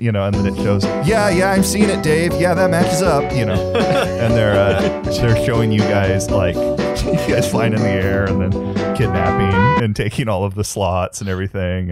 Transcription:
0.32 E1 G3 B3 E4 G4 B4, kick, closed hi-hat, tambourine
0.57 G3 B3 E4 B4, kick, closed hi-hat, tambourine
0.70 G1
0.82 G3 B3 E4 G4 B4 E5, snare, closed hi-hat, tambourine
1.07 B1 G3 B3 E4 B4, kick, closed hi-hat, tambourine
1.18 A1 G4 B4 E5
1.30 B1 G3 B3 E4 B4, kick, closed hi-hat, tambourine
1.55 E2 G3 B3 E4 B4, kick, snare, closed hi-hat, tambourine
1.80 G3 B3 E4 G4 B4 E5, snare, closed hi-hat, tambourine
1.94 closed hi-hat
2.04 E1 G3 B3 E4 B4, kick, snare, closed hi-hat, tambourine
2.18 closed hi-hat
2.29 F#1 F#3 A3 C#4 F#4 C#5, kick, closed hi-hat, tambourine
2.55 A3 C#4 F#4 C#5, closed hi-hat, tambourine
2.69 A1
2.79 A3 C#4 F#4 A4 C#5 F#5, snare, closed hi-hat, tambourine
3.05 C#2 A3 C#4 F#4 A4, kick, closed hi-hat, tambourine
3.18 B1 A4 C#5 F#5, snare
3.29 C#2 A3 C#4 F#4 C#5, kick, closed hi-hat, tambourine
3.53 F#2 A3 C#4 F#4 C#5, kick, closed hi-hat, tambourine
3.79 C#2 A3 C#4 F#4 A4 C#5 F#5, snare, closed hi-hat, tambourine
3.93 closed hi-hat
4.04 F#2 A3 C#4 F#4 C#5, kick, closed hi-hat, tambourine
4.17 closed hi-hat
4.28 D2 A3 D4 F#4 D5, kick, closed hi-hat, tambourine
4.52 A3 D4 F#4 D5, kick, closed hi-hat, tambourine
4.66 E2
4.79 A3 D4 F#4 A4 D5, snare, closed hi-hat, tambourine
5.04 F#2 A3 D4 F#4 D5, kick, closed hi-hat, tambourine
5.16 E2 F#4 A4 D5, snare
5.28 A1 A3 D4 F#4 D5, kick, closed hi-hat, tambourine
5.53 D3 A3 D4 F#4 A4, kick, snare, closed hi-hat, tambourine
5.78 A3 D4 F#4 A4 D5, snare, closed hi-hat, tambourine
6.03 A1 A3 D4 F#4 D5, kick, snare, closed hi-hat, tambourine
6.16 closed hi-hat
6.28 B1 B3 D4 F#4 D5, kick, closed hi-hat, tambourine
6.53 B3 D4 F#4 D5, closed hi-hat, tambourine
6.65 C#2
6.77 B3 D4 F#4 B4 D5, snare, closed hi-hat, tambourine
6.81 D5
7.02 D2 B3 D4 F#4, kick, closed hi-hat, tambourine
7.07 D5
7.15 B1 F#4 B4 D5, snare
7.27 F#1 B3 D4 F#4, kick, snare, tambourine
7.31 D5
7.40 snare
7.52 B2 B3 D4 F#4 A4, high tom, tambourine
7.64 high tom
7.77 B3 D4 F#4 B4 D5, mid tom, tambourine
7.81 D5
8.02 D2 B3 D4 F#4, floor tom, tambourine
8.06 D5
8.14 floor tom
8.26 E1 G3 B3 E4 G4, kick, closed hi-hat
8.30 E4 B4
8.52 G3 B3 E4 B4, kick, closed hi-hat
8.64 G1
8.76 G3 B3 E4 G4 B4 E5, snare, closed hi-hat
9.01 B1 G3 B3 E4 G4 B4, kick, closed hi-hat
9.13 A1 G4 B4 E5, snare
9.26 B1 G3 B3 E4 B4, kick, closed hi-hat
9.51 E2 G3 B3 E4 B4, kick, closed hi-hat
9.75 G3 B3 E4 G4, closed hi-hat

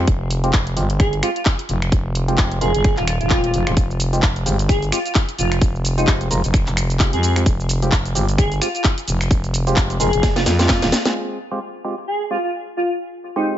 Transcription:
0.07 F1, kick, closed hi-hat
0.31 open hi-hat
0.44 G#3 C4 F4 G4, closed hi-hat
0.53 F1, kick, clap, closed hi-hat
0.67 closed hi-hat
0.77 G1 G#3 C4 F4 G4, open hi-hat
0.90 closed hi-hat
1.00 G#4, finger snap, kick, closed hi-hat
1.13 closed hi-hat
1.23 G#3 C4 F4 G4, finger snap, open hi-hat
1.36 F4, closed hi-hat
1.45 kick, clap, closed hi-hat
1.59 closed hi-hat
1.69 F1, open hi-hat
1.82 finger snap, closed hi-hat
1.92 F1, kick, closed hi-hat
2.15 open hi-hat
2.28 G#3 C4 F4 G4, closed hi-hat
2.38 F1, kick, clap, closed hi-hat
2.51 closed hi-hat
2.61 F1 G#3 C4 F4 G#4 A#4, open hi-hat
2.74 G1, closed hi-hat
2.84 finger snap, kick, closed hi-hat
2.97 D#1 F4, clap, closed hi-hat
3.07 F4, finger snap, open hi-hat
3.21 D#1 F4, closed hi-hat
3.30 G#3 C4 F4 G4, kick, clap, closed hi-hat
3.44 closed hi-hat
3.54 F1, open hi-hat
3.67 D#1 G#3 C4 F4 G4, finger snap, closed hi-hat
3.77 F1, kick, closed hi-hat, shaker
3.91 shaker
4.00 open hi-hat, shaker
4.13 G#3 C4 F4 G4, closed hi-hat, shaker
4.22 F1, kick, clap, closed hi-hat, shaker
4.36 closed hi-hat, shaker
4.46 G1 G#3 C4 F4 G4, open hi-hat, shaker
4.59 closed hi-hat, shaker
4.69 G#4, finger snap, kick, closed hi-hat, shaker
4.82 closed hi-hat, shaker
4.92 G#3 C4 F4 G4, finger snap, open hi-hat, shaker
5.05 F4, closed hi-hat, shaker
5.15 kick, clap, closed hi-hat, shaker
5.29 closed hi-hat, shaker
5.38 F1 F4, open hi-hat, shaker
5.52 finger snap, closed hi-hat, shaker
5.61 F1, kick, closed hi-hat, shaker
5.75 shaker
5.85 open hi-hat, shaker
5.97 G#3 C4 D#4 F4 G4, closed hi-hat, shaker
6.07 F1, kick, clap, closed hi-hat, shaker
6.21 closed hi-hat, shaker
6.31 F1 G#3 C4 F4 A#4, open hi-hat, shaker
6.44 F1, closed hi-hat, shaker
6.54 finger snap, kick, closed hi-hat, shaker
6.67 F1, clap, closed hi-hat, shaker
6.77 finger snap, open hi-hat, shaker
6.90 closed hi-hat, shaker
6.99 G#3 C4 F4 G4, kick, clap, closed hi-hat, shaker
7.13 F2 G#4, closed hi-hat, shaker
7.23 G#4, open hi-hat, shaker
7.36 G#3 C4 F4 G4, finger snap, closed hi-hat, shaker
7.46 F1, kick, closed hi-hat, shaker
7.60 shaker
7.69 open hi-hat, shaker
7.82 G#3 C4 F4 G4, closed hi-hat, shaker
7.92 F1, kick, clap, closed hi-hat, shaker
8.05 closed hi-hat, shaker
8.15 G1 G#3 C4 F4 G4, open hi-hat, shaker
8.29 closed hi-hat, shaker
8.38 G#4, finger snap, kick, closed hi-hat, shaker
8.52 closed hi-hat, shaker
8.61 G#3 C4 F4 G4, finger snap, open hi-hat, shaker
8.75 F4, closed hi-hat, shaker
8.84 kick, clap, closed hi-hat, shaker
8.98 closed hi-hat, shaker
9.08 F1, open hi-hat, shaker
9.21 finger snap, closed hi-hat, shaker
9.31 F1, kick, closed hi-hat, shaker
9.44 closed hi-hat, shaker
9.54 open hi-hat, shaker
9.67 G#3 C4 F4 G4, closed hi-hat, shaker
9.76 F1, kick, clap, closed hi-hat, shaker
9.90 closed hi-hat, shaker
10.00 F1 G#3 C4 F4 G#4 A#4, open hi-hat, shaker
10.13 F1, closed hi-hat, shaker
10.23 kick, snare, closed hi-hat, shaker
10.36 F4, snare, closed hi-hat, shaker
10.46 F2 F4, snare, open hi-hat, shaker
10.59 G#3 C4 F4 G4, snare, closed hi-hat, shaker
10.69 kick, snare, clap, closed hi-hat, shaker
10.82 D#1 G#3 C4 F4 G4, snare, closed hi-hat, shaker
10.92 snare, open hi-hat, shaker
11.05 G#3 C4 F4 G#4, snare, closed hi-hat, shaker
11.52 G#3 C4 F4 G4
11.85 G#3 C4 F4 G4
12.08 G#4
12.31 G#3 C4 F4 G4
12.44 F4
12.77 F4
13.36 G#3 C4 D#4 F4 G4

